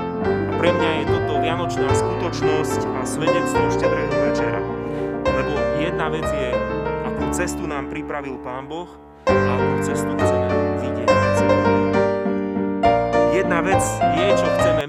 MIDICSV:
0, 0, Header, 1, 2, 480
1, 0, Start_track
1, 0, Key_signature, -2, "minor"
1, 0, Tempo, 542005
1, 254, Time_signature, 6, 3, 24, 8
1, 2167, Tempo, 566038
1, 4567, Tempo, 628272
1, 5527, Tempo, 687285
1, 7447, Tempo, 592885
1, 11919, End_track
2, 0, Start_track
2, 0, Title_t, "Grand piano"
2, 0, Program_c, 0, 0
2, 0, Control_c, 0, 64, 127
2, 0, Note_on_c, 0, 29, 64
2, 0, Note_on_c, 0, 41, 64
2, 0, Note_on_c, 0, 48, 48
2, 0, Note_on_c, 0, 53, 51
2, 0, Note_on_c, 0, 57, 58
2, 0, Note_on_c, 0, 60, 53
2, 0, Note_on_c, 0, 65, 86
2, 0, Note_on_c, 0, 69, 89
2, 119, Note_off_c, 0, 57, 0
2, 119, Note_on_c, 0, 57, 52
2, 185, Note_on_c, 0, 43, 68
2, 201, Note_off_c, 0, 60, 0
2, 203, Note_off_c, 0, 29, 0
2, 210, Note_off_c, 0, 41, 0
2, 216, Note_on_c, 0, 67, 98
2, 220, Note_on_c, 0, 31, 62
2, 246, Note_off_c, 0, 69, 0
2, 248, Note_off_c, 0, 57, 0
2, 269, Control_c, 0, 64, 0
2, 271, Note_off_c, 0, 48, 0
2, 274, Note_off_c, 0, 53, 0
2, 274, Note_off_c, 0, 65, 0
2, 351, Note_on_c, 0, 64, 51
2, 377, Control_c, 0, 64, 127
2, 460, Note_on_c, 0, 69, 89
2, 476, Note_off_c, 0, 67, 0
2, 478, Note_on_c, 0, 58, 54
2, 554, Note_off_c, 0, 64, 0
2, 589, Note_on_c, 0, 52, 50
2, 589, Note_on_c, 0, 72, 100
2, 596, Note_off_c, 0, 69, 0
2, 676, Note_off_c, 0, 58, 0
2, 703, Note_on_c, 0, 70, 102
2, 717, Note_on_c, 0, 64, 60
2, 719, Note_off_c, 0, 72, 0
2, 790, Note_off_c, 0, 52, 0
2, 849, Note_on_c, 0, 58, 58
2, 913, Note_off_c, 0, 43, 0
2, 915, Note_off_c, 0, 64, 0
2, 931, Note_off_c, 0, 31, 0
2, 947, Note_on_c, 0, 67, 105
2, 955, Note_off_c, 0, 70, 0
2, 958, Note_on_c, 0, 33, 67
2, 969, Note_off_c, 0, 58, 0
2, 986, Control_c, 0, 64, 0
2, 1086, Note_on_c, 0, 65, 53
2, 1142, Control_c, 0, 64, 127
2, 1175, Note_off_c, 0, 65, 0
2, 1188, Note_on_c, 0, 65, 81
2, 1201, Note_off_c, 0, 67, 0
2, 1202, Note_on_c, 0, 60, 61
2, 1323, Note_on_c, 0, 48, 56
2, 1402, Note_off_c, 0, 60, 0
2, 1437, Note_off_c, 0, 65, 0
2, 1450, Note_on_c, 0, 65, 57
2, 1523, Note_off_c, 0, 48, 0
2, 1564, Note_on_c, 0, 67, 101
2, 1566, Note_on_c, 0, 60, 60
2, 1645, Note_off_c, 0, 65, 0
2, 1666, Note_off_c, 0, 33, 0
2, 1671, Note_on_c, 0, 69, 116
2, 1681, Note_on_c, 0, 33, 75
2, 1689, Note_off_c, 0, 67, 0
2, 1690, Note_off_c, 0, 60, 0
2, 1707, Control_c, 0, 64, 0
2, 1798, Note_on_c, 0, 66, 56
2, 1840, Control_c, 0, 64, 127
2, 1911, Note_on_c, 0, 60, 56
2, 1993, Note_off_c, 0, 66, 0
2, 2036, Note_on_c, 0, 50, 55
2, 2109, Note_off_c, 0, 60, 0
2, 2142, Note_on_c, 0, 67, 102
2, 2154, Note_off_c, 0, 69, 0
2, 2155, Note_on_c, 0, 66, 58
2, 2231, Note_off_c, 0, 50, 0
2, 2285, Note_on_c, 0, 60, 58
2, 2348, Note_off_c, 0, 66, 0
2, 2384, Note_on_c, 0, 69, 94
2, 2389, Note_off_c, 0, 67, 0
2, 2399, Note_on_c, 0, 45, 59
2, 2474, Note_off_c, 0, 60, 0
2, 2516, Note_on_c, 0, 66, 57
2, 2591, Note_off_c, 0, 45, 0
2, 2636, Note_on_c, 0, 60, 60
2, 2710, Note_off_c, 0, 66, 0
2, 2752, Note_on_c, 0, 50, 59
2, 2830, Note_off_c, 0, 60, 0
2, 2866, Note_on_c, 0, 72, 114
2, 2871, Note_off_c, 0, 69, 0
2, 2872, Note_on_c, 0, 66, 60
2, 2947, Note_off_c, 0, 50, 0
2, 2990, Note_on_c, 0, 60, 62
2, 3067, Note_off_c, 0, 66, 0
2, 3078, Note_off_c, 0, 33, 0
2, 3098, Note_on_c, 0, 70, 112
2, 3111, Note_on_c, 0, 34, 79
2, 3112, Note_off_c, 0, 72, 0
2, 3114, Note_off_c, 0, 60, 0
2, 3135, Control_c, 0, 64, 0
2, 3235, Note_on_c, 0, 67, 67
2, 3256, Control_c, 0, 64, 127
2, 3342, Note_on_c, 0, 72, 96
2, 3348, Note_off_c, 0, 70, 0
2, 3356, Note_on_c, 0, 58, 59
2, 3429, Note_off_c, 0, 67, 0
2, 3480, Note_on_c, 0, 50, 58
2, 3549, Note_off_c, 0, 58, 0
2, 3577, Note_on_c, 0, 74, 109
2, 3588, Note_on_c, 0, 67, 62
2, 3590, Note_off_c, 0, 72, 0
2, 3670, Note_off_c, 0, 50, 0
2, 3702, Note_on_c, 0, 58, 64
2, 3783, Note_off_c, 0, 67, 0
2, 3806, Note_on_c, 0, 70, 90
2, 3817, Note_on_c, 0, 46, 58
2, 3825, Note_off_c, 0, 74, 0
2, 3898, Note_off_c, 0, 58, 0
2, 3946, Note_on_c, 0, 67, 58
2, 4016, Note_off_c, 0, 46, 0
2, 4058, Note_off_c, 0, 70, 0
2, 4066, Note_on_c, 0, 58, 61
2, 4141, Note_off_c, 0, 67, 0
2, 4201, Note_on_c, 0, 50, 52
2, 4263, Note_off_c, 0, 58, 0
2, 4315, Note_on_c, 0, 67, 59
2, 4394, Note_off_c, 0, 50, 0
2, 4446, Note_on_c, 0, 58, 54
2, 4515, Note_off_c, 0, 67, 0
2, 4528, Note_off_c, 0, 34, 0
2, 4548, Note_on_c, 0, 72, 107
2, 4557, Note_on_c, 0, 36, 70
2, 4569, Note_off_c, 0, 58, 0
2, 4579, Control_c, 0, 64, 0
2, 4678, Note_on_c, 0, 67, 59
2, 4711, Control_c, 0, 64, 127
2, 4784, Note_on_c, 0, 74, 103
2, 4792, Note_off_c, 0, 72, 0
2, 4793, Note_on_c, 0, 58, 57
2, 4870, Note_off_c, 0, 67, 0
2, 4912, Note_on_c, 0, 51, 55
2, 4988, Note_off_c, 0, 58, 0
2, 5043, Note_on_c, 0, 67, 60
2, 5108, Note_off_c, 0, 51, 0
2, 5164, Note_on_c, 0, 58, 60
2, 5234, Note_off_c, 0, 67, 0
2, 5255, Note_off_c, 0, 36, 0
2, 5272, Note_off_c, 0, 74, 0
2, 5283, Note_off_c, 0, 58, 0
2, 5291, Note_on_c, 0, 75, 98
2, 5295, Control_c, 0, 64, 0
2, 5301, Note_on_c, 0, 36, 62
2, 5407, Note_on_c, 0, 69, 50
2, 5429, Control_c, 0, 64, 127
2, 5522, Note_on_c, 0, 72, 94
2, 5530, Note_off_c, 0, 75, 0
2, 5530, Note_on_c, 0, 57, 54
2, 5596, Note_off_c, 0, 69, 0
2, 5639, Note_off_c, 0, 72, 0
2, 5641, Note_on_c, 0, 69, 79
2, 5643, Note_on_c, 0, 51, 49
2, 5713, Note_off_c, 0, 57, 0
2, 5747, Note_off_c, 0, 69, 0
2, 5749, Note_on_c, 0, 70, 85
2, 5758, Note_on_c, 0, 69, 53
2, 5831, Note_off_c, 0, 51, 0
2, 5887, Note_on_c, 0, 57, 55
2, 5953, Note_off_c, 0, 69, 0
2, 5975, Note_on_c, 0, 38, 63
2, 5982, Note_off_c, 0, 57, 0
2, 5989, Note_on_c, 0, 50, 49
2, 5991, Note_off_c, 0, 36, 0
2, 5993, Note_on_c, 0, 57, 44
2, 5999, Note_off_c, 0, 70, 0
2, 6003, Note_on_c, 0, 66, 48
2, 6003, Note_on_c, 0, 69, 88
2, 6017, Control_c, 0, 64, 0
2, 6170, Control_c, 0, 64, 127
2, 6734, Note_off_c, 0, 69, 0
2, 7403, Note_off_c, 0, 38, 0
2, 7410, Note_off_c, 0, 50, 0
2, 7412, Note_off_c, 0, 57, 0
2, 7417, Note_off_c, 0, 66, 0
2, 7437, Note_on_c, 0, 72, 110
2, 7446, Note_on_c, 0, 31, 72
2, 7453, Note_on_c, 0, 43, 88
2, 7455, Note_on_c, 0, 67, 94
2, 7462, Control_c, 0, 64, 0
2, 7607, Control_c, 0, 64, 127
2, 7679, Note_off_c, 0, 67, 0
2, 7684, Note_off_c, 0, 31, 0
2, 7686, Note_off_c, 0, 72, 0
2, 7687, Note_off_c, 0, 43, 0
2, 7691, Note_on_c, 0, 70, 91
2, 7702, Note_on_c, 0, 67, 73
2, 7703, Note_on_c, 0, 62, 65
2, 7704, Note_on_c, 0, 50, 54
2, 7708, Note_on_c, 0, 58, 54
2, 7918, Note_off_c, 0, 50, 0
2, 7919, Note_off_c, 0, 58, 0
2, 7932, Note_off_c, 0, 62, 0
2, 7939, Note_on_c, 0, 50, 56
2, 7944, Note_on_c, 0, 62, 64
2, 7945, Note_on_c, 0, 58, 61
2, 8152, Note_off_c, 0, 67, 0
2, 8157, Note_off_c, 0, 50, 0
2, 8160, Note_off_c, 0, 58, 0
2, 8160, Note_off_c, 0, 62, 0
2, 8179, Note_off_c, 0, 70, 0
2, 8181, Note_on_c, 0, 75, 108
2, 8194, Note_on_c, 0, 42, 75
2, 8196, Control_c, 0, 64, 0
2, 8196, Note_on_c, 0, 66, 87
2, 8196, Note_on_c, 0, 69, 88
2, 8354, Control_c, 0, 64, 127
2, 8415, Note_off_c, 0, 66, 0
2, 8416, Note_off_c, 0, 69, 0
2, 8424, Note_off_c, 0, 42, 0
2, 8425, Note_off_c, 0, 75, 0
2, 8427, Note_on_c, 0, 74, 93
2, 8439, Note_on_c, 0, 57, 55
2, 8440, Note_on_c, 0, 66, 70
2, 8440, Note_on_c, 0, 69, 68
2, 8441, Note_on_c, 0, 62, 61
2, 8649, Note_off_c, 0, 57, 0
2, 8651, Note_off_c, 0, 62, 0
2, 8675, Note_on_c, 0, 57, 51
2, 8681, Note_on_c, 0, 62, 63
2, 8878, Note_off_c, 0, 66, 0
2, 8878, Note_off_c, 0, 69, 0
2, 8883, Note_off_c, 0, 57, 0
2, 8887, Note_off_c, 0, 62, 0
2, 8900, Note_on_c, 0, 72, 126
2, 8903, Note_off_c, 0, 74, 0
2, 8907, Note_on_c, 0, 31, 72
2, 8914, Control_c, 0, 64, 0
2, 8917, Note_on_c, 0, 43, 82
2, 9017, Note_on_c, 0, 74, 102
2, 9018, Note_off_c, 0, 72, 0
2, 9027, Control_c, 0, 64, 127
2, 9131, Note_off_c, 0, 31, 0
2, 9134, Note_off_c, 0, 74, 0
2, 9134, Note_on_c, 0, 70, 100
2, 9136, Note_off_c, 0, 43, 0
2, 9150, Note_on_c, 0, 55, 53
2, 9151, Note_on_c, 0, 58, 53
2, 9156, Note_on_c, 0, 62, 65
2, 9236, Note_on_c, 0, 72, 108
2, 9250, Note_off_c, 0, 70, 0
2, 9352, Note_off_c, 0, 55, 0
2, 9353, Note_off_c, 0, 58, 0
2, 9355, Note_off_c, 0, 62, 0
2, 9360, Note_off_c, 0, 72, 0
2, 9360, Note_on_c, 0, 70, 111
2, 9369, Note_on_c, 0, 55, 56
2, 9375, Note_on_c, 0, 58, 60
2, 9377, Note_on_c, 0, 62, 60
2, 9582, Note_off_c, 0, 55, 0
2, 9585, Note_off_c, 0, 58, 0
2, 9586, Note_off_c, 0, 62, 0
2, 9592, Note_off_c, 0, 70, 0
2, 9593, Note_on_c, 0, 74, 106
2, 9599, Note_on_c, 0, 67, 86
2, 9600, Note_on_c, 0, 55, 57
2, 9603, Note_on_c, 0, 58, 54
2, 9604, Note_on_c, 0, 70, 76
2, 9605, Note_on_c, 0, 62, 62
2, 9620, Control_c, 0, 64, 0
2, 9756, Control_c, 0, 64, 127
2, 9822, Note_off_c, 0, 55, 0
2, 9824, Note_off_c, 0, 58, 0
2, 9824, Note_off_c, 0, 62, 0
2, 9851, Note_on_c, 0, 55, 59
2, 9852, Note_on_c, 0, 62, 62
2, 9854, Note_on_c, 0, 58, 62
2, 10069, Note_off_c, 0, 55, 0
2, 10070, Note_off_c, 0, 62, 0
2, 10071, Note_off_c, 0, 58, 0
2, 10092, Note_on_c, 0, 58, 60
2, 10098, Note_on_c, 0, 62, 57
2, 10099, Note_on_c, 0, 55, 59
2, 10293, Note_off_c, 0, 67, 0
2, 10296, Note_off_c, 0, 70, 0
2, 10305, Note_off_c, 0, 58, 0
2, 10308, Note_off_c, 0, 62, 0
2, 10309, Note_off_c, 0, 55, 0
2, 10317, Note_off_c, 0, 74, 0
2, 10320, Note_on_c, 0, 77, 116
2, 10329, Note_on_c, 0, 34, 74
2, 10330, Note_on_c, 0, 70, 95
2, 10330, Note_on_c, 0, 74, 93
2, 10342, Control_c, 0, 64, 0
2, 10458, Control_c, 0, 64, 127
2, 10545, Note_off_c, 0, 74, 0
2, 10546, Note_off_c, 0, 70, 0
2, 10554, Note_off_c, 0, 34, 0
2, 10557, Note_off_c, 0, 77, 0
2, 10559, Note_on_c, 0, 74, 116
2, 10563, Note_on_c, 0, 53, 53
2, 10564, Note_on_c, 0, 65, 84
2, 10565, Note_on_c, 0, 70, 80
2, 10571, Note_on_c, 0, 58, 58
2, 10573, Note_on_c, 0, 62, 62
2, 10776, Note_off_c, 0, 53, 0
2, 10780, Note_off_c, 0, 58, 0
2, 10781, Note_off_c, 0, 62, 0
2, 10813, Note_on_c, 0, 53, 57
2, 10814, Note_on_c, 0, 58, 60
2, 10814, Note_on_c, 0, 62, 68
2, 11010, Note_off_c, 0, 65, 0
2, 11011, Note_off_c, 0, 70, 0
2, 11026, Note_off_c, 0, 53, 0
2, 11026, Note_off_c, 0, 58, 0
2, 11026, Note_off_c, 0, 62, 0
2, 11036, Note_on_c, 0, 79, 113
2, 11041, Note_off_c, 0, 74, 0
2, 11049, Note_on_c, 0, 72, 91
2, 11050, Note_on_c, 0, 33, 72
2, 11059, Control_c, 0, 64, 0
2, 11174, Control_c, 0, 64, 127
2, 11271, Note_off_c, 0, 72, 0
2, 11274, Note_on_c, 0, 77, 98
2, 11281, Note_off_c, 0, 33, 0
2, 11282, Note_off_c, 0, 79, 0
2, 11287, Note_on_c, 0, 53, 60
2, 11290, Note_on_c, 0, 60, 68
2, 11399, Note_off_c, 0, 77, 0
2, 11406, Note_on_c, 0, 75, 108
2, 11501, Note_off_c, 0, 53, 0
2, 11502, Note_off_c, 0, 60, 0
2, 11508, Note_on_c, 0, 72, 107
2, 11520, Note_on_c, 0, 53, 53
2, 11522, Note_on_c, 0, 60, 61
2, 11524, Note_off_c, 0, 75, 0
2, 11629, Note_on_c, 0, 74, 106
2, 11634, Note_off_c, 0, 72, 0
2, 11736, Note_off_c, 0, 53, 0
2, 11738, Note_off_c, 0, 60, 0
2, 11744, Note_on_c, 0, 75, 122
2, 11755, Note_on_c, 0, 34, 86
2, 11756, Note_off_c, 0, 74, 0
2, 11776, Control_c, 0, 64, 0
2, 11919, Note_off_c, 0, 34, 0
2, 11919, Note_off_c, 0, 75, 0
2, 11919, End_track
0, 0, End_of_file